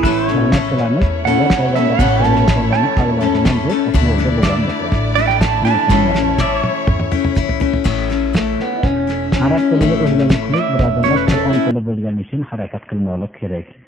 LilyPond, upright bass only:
\new Staff \with { instrumentName = "Upright bass" } { \clef bass \time 4/4 \key a \major \tempo 4 = 123 a,,2 e,2 | a,,2 e,2 | d,2 a,,2 | a,,2 e,2 |
a,,2 e,,2 | a,,2 e,,2 | }